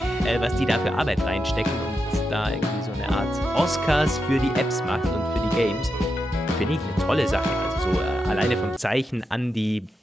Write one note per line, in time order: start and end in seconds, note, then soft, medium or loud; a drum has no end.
0.00 0.18 B1 medium
0.00 0.97 F#4 loud
0.00 0.97 F#5 loud
0.00 kick medium
0.04 0.21 F#4 loud
0.04 closed hi-hat medium
0.20 0.48 C#2 loud
0.20 0.41 A#3 medium
0.20 0.42 C#4 medium
0.20 1.14 F#4 medium
0.20 0.42 F#4 medium
0.20 0.42 G#4 medium
0.20 kick medium
0.20 snare loud
0.20 closed hi-hat medium
0.20 tambourine medium
0.51 0.67 F#2 medium
0.51 0.63 A#3 medium
0.51 0.63 C#4 medium
0.51 0.63 F#4 medium
0.51 0.63 C#5 medium
0.51 kick medium
0.51 closed hi-hat medium
0.51 tambourine medium
0.69 0.96 F#2 loud
0.69 1.06 A#3 medium
0.69 1.06 C#4 medium
0.69 0.89 C#4 medium
0.69 0.89 F#4 loud
0.69 1.06 F#4 medium
0.69 0.89 A#4 medium
0.69 1.07 A#4 medium
0.69 snare loud
0.69 clap medium
0.69 closed hi-hat medium
0.69 tambourine medium
1.00 1.15 C#2 medium
1.00 snare soft
1.00 closed hi-hat medium
1.00 tambourine soft
1.17 1.45 C#2 medium
1.17 1.94 C#3 medium
1.17 1.54 C#4 medium
1.17 1.55 E4 medium
1.17 1.94 E4 medium
1.17 2.56 G#4 loud
1.17 1.55 G#4 medium
1.17 1.55 C#5 medium
1.17 2.56 G#5 loud
1.17 kick loud
1.17 snare loud
1.17 closed hi-hat medium
1.17 tambourine soft
1.49 1.63 G#1 medium
1.49 kick medium
1.49 closed hi-hat medium
1.49 tambourine soft
1.66 1.93 E1 medium
1.66 2.02 C#4 medium
1.66 1.85 C#4 medium
1.66 2.03 E4 medium
1.66 1.86 E4 medium
1.66 2.03 G#4 medium
1.66 1.86 G#4 medium
1.66 2.03 C#5 medium
1.66 snare loud
1.66 clap medium
1.66 closed hi-hat medium
1.66 tambourine medium
1.97 2.11 G#1 medium
1.97 kick medium
1.97 closed hi-hat medium
1.97 tambourine soft
2.06 2.14 C#4 medium
2.06 2.14 E4 medium
2.06 2.14 G#4 medium
2.13 2.41 G#1 loud
2.13 2.35 C#4 medium
2.13 2.35 E4 medium
2.13 2.35 G#4 medium
2.13 2.35 C#5 loud
2.13 kick medium
2.13 snare loud
2.13 closed hi-hat medium
2.13 tambourine medium
2.45 2.60 C#3 medium
2.45 2.57 C#4 medium
2.45 2.57 E4 medium
2.45 2.57 G#4 medium
2.45 2.57 A#4 medium
2.45 kick medium
2.45 closed hi-hat medium
2.45 tambourine medium
2.62 2.90 B2 medium
2.62 2.99 C#4 medium
2.62 2.82 C#4 medium
2.62 2.73 D#4 medium
2.62 2.99 E4 medium
2.62 2.82 E4 medium
2.62 2.99 G#4 medium
2.62 2.82 G#4 medium
2.62 2.73 D#5 medium
2.62 3.00 E5 medium
2.62 snare loud
2.62 clap medium
2.62 closed hi-hat medium
2.62 tambourine medium
2.74 2.79 E4 medium
2.74 2.79 E5 medium
2.78 2.94 F#4 medium
2.78 2.94 F#5 medium
2.93 3.08 C2 medium
2.93 2.96 G#4 medium
2.93 3.04 A#4 medium
2.93 2.96 G#5 medium
2.93 3.05 A#5 medium
2.93 snare soft
2.93 closed hi-hat medium
2.93 tambourine soft
3.04 3.15 D#4 medium
3.04 3.10 B4 medium
3.04 3.10 B5 medium
3.09 3.42 B1 medium
3.09 3.87 B2 medium
3.09 3.47 B3 medium
3.09 3.47 D#4 medium
3.09 3.47 F#4 medium
3.09 3.47 B4 loud
3.09 4.83 C#5 loud
3.09 4.83 C#6 loud
3.09 kick loud
3.09 snare loud
3.09 closed hi-hat medium
3.09 tambourine soft
3.14 3.46 C#4 medium
3.41 3.57 F#1 medium
3.41 3.93 E4 loud
3.41 kick medium
3.41 closed hi-hat medium
3.41 tambourine medium
3.58 3.86 F#1 medium
3.58 3.95 B3 medium
3.58 3.78 D#4 medium
3.58 3.96 D#4 medium
3.58 3.79 F#4 medium
3.58 3.96 F#4 medium
3.58 3.96 B4 medium
3.58 3.79 B4 medium
3.58 snare loud
3.58 clap medium
3.58 closed hi-hat medium
3.58 tambourine medium
3.89 4.05 G#1 medium
3.89 4.08 F#4 medium
3.89 kick medium
3.89 closed hi-hat medium
3.89 tambourine soft
4.06 4.35 F#1 loud
4.06 4.27 B3 medium
4.06 4.28 D#4 medium
4.06 4.28 F#4 medium
4.06 5.08 F#4 medium
4.06 4.23 G#4 medium
4.06 4.22 B4 medium
4.06 4.28 B4 medium
4.06 kick medium
4.06 snare loud
4.06 closed hi-hat medium
4.06 tambourine medium
4.22 4.38 F#4 medium
4.22 4.38 A#4 medium
4.38 4.53 B2 medium
4.38 4.50 B3 medium
4.38 4.50 D#4 medium
4.38 4.50 F#4 medium
4.38 4.54 G#4 medium
4.38 4.50 G#4 medium
4.38 kick medium
4.38 closed hi-hat medium
4.38 tambourine medium
4.55 4.83 B2 medium
4.55 4.92 B3 medium
4.55 4.92 D#4 medium
4.55 4.75 D#4 medium
4.55 4.70 D#4 medium
4.55 4.92 F#4 medium
4.55 4.71 F#4 medium
4.55 4.76 F#4 medium
4.55 4.75 B4 loud
4.55 4.93 B4 medium
4.55 snare loud
4.55 clap medium
4.55 closed hi-hat medium
4.55 tambourine medium
4.71 5.03 B3 medium
4.71 5.02 D#4 medium
4.87 5.02 F2 medium
4.87 closed hi-hat medium
4.87 tambourine soft
5.03 5.31 E2 medium
5.03 5.80 E3 medium
5.03 5.40 B3 medium
5.03 5.40 E4 medium
5.03 5.85 E4 medium
5.03 5.41 G#4 medium
5.03 6.43 B4 loud
5.03 5.41 B4 loud
5.03 6.43 B5 loud
5.03 kick loud
5.03 snare loud
5.03 closed hi-hat loud
5.03 tambourine soft
5.35 5.53 B1 medium
5.35 kick medium
5.35 closed hi-hat medium
5.35 tambourine soft
5.52 5.80 G#1 medium
5.52 5.89 B3 medium
5.52 5.89 E4 medium
5.52 5.72 E4 medium
5.52 5.89 G#4 medium
5.52 5.72 G#4 medium
5.52 5.73 B4 medium
5.52 5.89 C#5 medium
5.52 snare loud
5.52 clap medium
5.52 closed hi-hat medium
5.52 tambourine medium
5.84 5.98 B1 medium
5.84 kick medium
5.84 closed hi-hat medium
5.93 6.01 E4 soft
5.93 6.01 G#4 medium
5.93 6.01 B4 medium
6.00 6.28 B1 loud
6.00 6.21 B3 medium
6.00 6.21 E4 medium
6.00 6.21 G#4 medium
6.00 6.22 B4 medium
6.00 kick medium
6.00 snare loud
6.00 closed hi-hat medium
6.00 tambourine medium
6.17 6.32 G#4 medium
6.17 6.32 B4 medium
6.32 6.47 E3 medium
6.32 6.43 B3 medium
6.32 6.43 E4 medium
6.32 6.49 E4 medium
6.32 6.49 G#4 medium
6.32 6.44 G#4 medium
6.32 6.44 C#5 medium
6.32 kick medium
6.32 closed hi-hat medium
6.32 tambourine medium
6.49 6.77 E2 medium
6.49 6.85 B3 medium
6.49 6.60 D#4 medium
6.49 6.65 D#4 medium
6.49 6.86 E4 medium
6.49 6.69 E4 medium
6.49 6.65 F#4 medium
6.49 6.86 G#4 medium
6.49 6.69 G#4 medium
6.49 6.86 A#4 medium
6.49 6.69 B4 medium
6.49 6.60 D#5 medium
6.49 snare loud
6.49 clap medium
6.49 closed hi-hat medium
6.49 tambourine medium
6.60 6.65 E4 medium
6.60 6.65 E5 medium
6.66 6.97 C#4 medium
6.66 6.96 E4 medium
6.66 6.81 F#4 medium
6.66 6.81 F#5 medium
6.80 6.95 G2 medium
6.80 6.83 G#4 medium
6.80 6.92 A#4 medium
6.80 6.83 G#5 medium
6.80 6.92 A#5 medium
6.80 snare soft
6.80 closed hi-hat medium
6.80 tambourine soft
6.93 7.34 C#4 medium
6.93 6.98 B4 medium
6.93 8.70 C#5 loud
6.93 6.98 B5 medium
6.97 7.25 F#2 loud
6.97 7.33 C#4 medium
6.97 7.34 F#4 medium
6.97 7.34 A#4 medium
6.97 7.34 C#5 loud
6.97 8.70 C#6 loud
6.97 kick loud
6.97 snare loud
6.97 closed hi-hat medium
6.97 tambourine soft
7.28 7.43 C#2 medium
7.28 7.81 E4 loud
7.28 kick medium
7.28 closed hi-hat medium
7.28 tambourine soft
7.44 7.73 A#1 medium
7.44 7.81 C#4 medium
7.44 7.65 C#4 medium
7.44 7.82 F#4 medium
7.44 7.65 F#4 medium
7.44 7.82 A#4 medium
7.44 7.66 A#4 medium
7.44 7.82 C#5 medium
7.44 snare loud
7.44 clap medium
7.44 closed hi-hat medium
7.44 tambourine medium
7.76 7.91 C#2 medium
7.76 7.95 F#4 loud
7.76 kick medium
7.76 closed hi-hat medium
7.76 tambourine soft
7.93 8.21 C#2 loud
7.93 8.14 C#4 medium
7.93 8.14 F#4 medium
7.93 8.77 F#4 medium
7.93 8.14 A#4 medium
7.93 8.14 C#5 medium
7.93 kick medium
7.93 snare loud
7.93 closed hi-hat medium
7.93 tambourine medium
8.25 8.40 F#3 medium
8.25 8.36 C#4 medium
8.25 8.36 F#4 medium
8.25 8.36 A#4 medium
8.25 8.37 D#5 medium
8.25 kick medium
8.25 closed hi-hat medium
8.25 tambourine medium
8.42 8.74 F#2 medium
8.42 8.77 C#4 medium
8.42 8.62 C#4 medium
8.42 8.77 F#4 medium
8.42 8.62 F#4 medium
8.42 8.77 A#4 medium
8.42 8.62 A#4 medium
8.42 8.77 C#5 medium
8.42 snare loud
8.42 clap medium
8.42 closed hi-hat medium
8.42 tambourine medium
8.73 closed hi-hat medium
8.73 tambourine soft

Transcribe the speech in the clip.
äh, was die da für Arbeit reinstecken und da irgendwie so eine Art Oscars für die Apps macht und für die Games. Finde ich eine tolle Sache. Also so äh, alleine vom Zeichen an die